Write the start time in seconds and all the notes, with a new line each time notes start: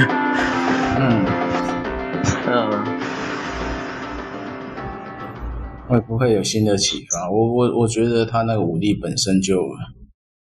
Already playing: E4
0.09 F2 F3 D4 A4 D5 F5, pandeiro, tamborim, maracas, surdo
0.25 C4 D4 A4, pandeiro, maracas
0.38 D4 A4 D5 F5, pandeiro, tamborim, maracas, surdo
0.51 F2 C4 D4 A4 D5 F5, pandeiro, maracas, surdo
0.68 C2 C3 C4 D4 A4, pandeiro, tamborim, maracas, surdo
0.82 A4 D5 F5, pandeiro, tamborim, maracas
0.96 F3 C4 D4 A4 D5 F5, pandeiro, tamborim
1.10 A4 D5 F5, pandeiro, tamborim, maracas, surdo
1.26 F2 F3 D4 A4 D5 F5, pandeiro, maracas, surdo
1.41 C4 D4 A4 D5 F5, pandeiro, tamborim, maracas
1.54 D4 A4 D5 F5, pandeiro, tamborim
1.68 D4 A4 D5 F5, pandeiro, tamborim, maracas, surdo
1.84 C2 C3 C4 D4 A4, pandeiro, maracas, surdo
1.99 A4 D5 F5, pandeiro, maracas
2.13 C4 D4 A4 D5 F5, pandeiro, surdo
2.27 C2, pandeiro, maracas, surdo
2.43 F2 F3 C4 D4 A4 D5 F5, pandeiro, maracas, surdo
2.58 pandeiro, maracas
2.71 D4 A4 D5 F5, pandeiro, maracas, surdo
2.85 C4 D4 A4 D5 F5, pandeiro, maracas, surdo
3.01 C2 C3, pandeiro, maracas, surdo
3.16 C4 D4 A4 D5 F5, pandeiro, maracas
3.30 D4 A4 D5 F5, pandeiro, maracas
3.44 C2 A4 D5 F5, pandeiro, maracas, surdo
3.59 C2 F3 C4 D4 A4 D5 F5, pandeiro, maracas, surdo
3.74 A4 D5 F5, pandeiro, maracas
3.88 D4 A4 D5 F5, pandeiro
4.02 C4 D4 A4 D5 F5, pandeiro, maracas, surdo
4.18 C2 C3, pandeiro, maracas, surdo
4.33 C4 D4 A4 D5 F5, pandeiro, maracas
4.46 C2 D4 A4 D5 F5, pandeiro, maracas
4.61 pandeiro, maracas, surdo
4.76 A1 A2 G3 C#4 F4 G4 A4 C#5 E5, pandeiro, maracas, surdo
4.92 pandeiro, maracas
5.04 G4 A4 C#5 E5, pandeiro, surdo
5.18 G3 C#4 F4 G4 A4 C#5 E5, pandeiro, maracas, surdo
5.35 E2 E3, pandeiro, maracas, surdo
5.49 A4 C#5 E5, pandeiro, maracas
5.62 G3 C#4 F4 G4 A4 C#5 E5, pandeiro
5.76 E2 A4 C#5 E5, pandeiro, maracas, surdo
5.92 E2 A2 G3 C#4 F4 G4 A4 C#5 E5, pandeiro, maracas, surdo
6.06 A4 C#5 E5, pandeiro, maracas
6.20 G4 A4 C#5 E5, pandeiro
6.34 G3 C#4 F4 G4 A4 C#5 E5, pandeiro, maracas, surdo
6.51 E2 E3, pandeiro, maracas, surdo
6.65 A4 C#5 E5, pandeiro, maracas
6.79 E2 G3 C#4 F4 G4 A4 C#5 E5, pandeiro, maracas
6.94 pandeiro, maracas, surdo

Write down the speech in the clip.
嗯嗯，会不会有新的启发？我我我觉得他那个武力本身就